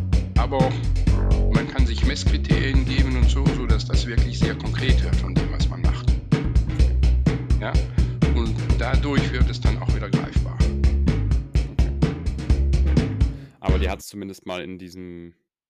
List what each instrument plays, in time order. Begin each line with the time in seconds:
Already playing: upright bass F#2
0.13 kick, closed hi-hat
0.36 upright bass F#1, kick, closed hi-hat
0.60 upright bass A#1, snare, closed hi-hat
0.83 upright bass F1, closed hi-hat
0.96 closed hi-hat
1.07 upright bass F#1, kick, closed hi-hat
1.31 kick, closed hi-hat
1.55 snare, closed hi-hat
1.67 muted upright bass stroke
1.79 upright bass C#2, kick, closed hi-hat
2.03 upright bass F#2, kick, closed hi-hat
2.26 upright bass C#2, kick, closed hi-hat
2.50 upright bass A#1, snare, closed hi-hat
2.74 upright bass A#1, kick, open hi-hat
2.87 snare, closed hi-hat
2.98 upright bass B1, kick, closed hi-hat
3.11 closed hi-hat
3.22 kick, closed hi-hat
3.45 upright bass F#1, snare, closed hi-hat
3.69 upright bass B2, kick, closed hi-hat
3.94 kick, closed hi-hat
4.17 upright bass B1, kick, closed hi-hat
4.41 upright bass D#2, snare, closed hi-hat
4.65 upright bass A#1, closed hi-hat
4.78 snare, closed hi-hat
4.89 upright bass B1, kick, closed hi-hat
5.02 closed hi-hat
5.13 kick, closed hi-hat
5.36 upright bass F#1, snare, closed hi-hat
5.60 upright bass B2, kick, closed hi-hat
5.84 upright bass B2, kick, closed hi-hat
6.08 upright bass F#1, kick, closed hi-hat
6.32 snare, closed hi-hat
6.44 upright bass A#1
6.55 upright bass A1, kick, closed hi-hat
6.67 upright bass A#1, snare
6.79 upright bass B1, kick, closed hi-hat
7.03 kick, closed hi-hat
7.26 upright bass B1, snare, closed hi-hat
7.50 upright bass B2, kick, closed hi-hat
7.74 kick, closed hi-hat
7.98 upright bass B1, kick, closed hi-hat
8.22 upright bass C#2, snare, closed hi-hat
8.46 upright bass A#1, closed hi-hat
8.58 snare, closed hi-hat
8.69 upright bass B1, kick, closed hi-hat
8.82 closed hi-hat
8.94 kick, closed hi-hat
9.17 upright bass B1, snare, closed hi-hat
9.40 upright bass B2, kick, closed hi-hat
9.65 upright bass B2, kick, closed hi-hat
9.89 upright bass B1, kick, closed hi-hat
10.13 snare, closed hi-hat
10.23 muted upright bass stroke
10.36 upright bass B1, kick, closed hi-hat
10.60 upright bass C#2, kick, closed hi-hat
10.84 kick, closed hi-hat
11.07 upright bass G#1, snare, closed hi-hat
11.31 upright bass C#3, kick, closed hi-hat
11.55 kick, closed hi-hat
11.79 upright bass C#2, kick, closed hi-hat
12.02 upright bass E2, snare, closed hi-hat
12.26 upright bass C2, closed hi-hat
12.38 snare, closed hi-hat
12.50 upright bass C#2, kick, closed hi-hat
12.73 kick, closed hi-hat
12.85 snare
12.97 upright bass G#1, snare, closed hi-hat
13.21 upright bass C#3, kick, closed hi-hat
13.68 upright bass C#2, kick, snare, crash